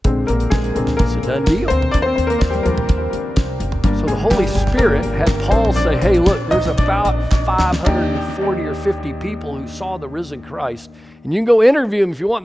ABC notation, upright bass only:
X:1
M:4/4
L:1/8
Q:1/4=121
K:Eb
V:1 name="Upright bass" clef=bass
B,,, B,,, B,,, B,,, B,,, B,,, G,,, D,, | E,, E,, E,, E,, E,, E,, C,, _G,,, | G,,, G,,, G,,, G,,, G,,, G,,, G,,, B,,,- | B,,, B,,, B,,, B,,, B,,, B,,, B,,, D,, |
E,,8- | E,,8 |]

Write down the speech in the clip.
it's a done deal. So the Holy Spirit had Paul say, Hey, look, there's about 540 or 50 people who saw the risen Christ. And you can go interview them if you want.